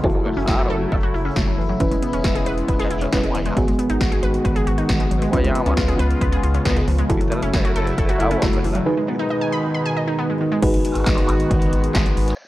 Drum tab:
CC |----------------|----------------|----------------|----------------|
HH |----------------|xxxxxxxxxxxxxxxx|xxxxxxxxxxxxxxxx|xxxxxxxxxxxxxxox|
CP |----------------|----------------|----------------|----------------|
SD |----o-------o---|----o-------o---|----o-------o---|----o-------o---|
BD |o---o---o---o---|o---o---o---o---|o---o---o---o---|o---o---o---o---|

CC |----------------|----------------|x---------------|
HH |xxxxxxxxxxxxxxox|----------------|xxxxxxxxxxxxxxox|
CP |----------------|----------------|------------x---|
SD |----o-------o---|----------------|----o-------o---|
BD |o---o---o---o---|----------------|o---o---o---o---|